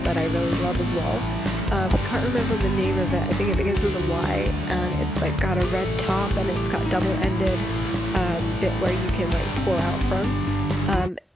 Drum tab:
HH |x-x-x-x-x-x-x-x-|x-x-x-x-x-x-x-x-|x-x-x-x-x-x-x-x-|x-x-x-x-x-x-x-x-|
SD |----o-------o---|----o-------oo--|----o-------o---|----o-------o---|
BD |o-----o-------o-|o-----o-------o-|o-----o-------o-|o-----o-------o-|

HH |x-x-x-x-x-x-x-x-|x-x-x-x-x-x-x-x-|
SD |----o-------oo--|----o-------oo--|
BD |o-----o-------o-|o-----o-------o-|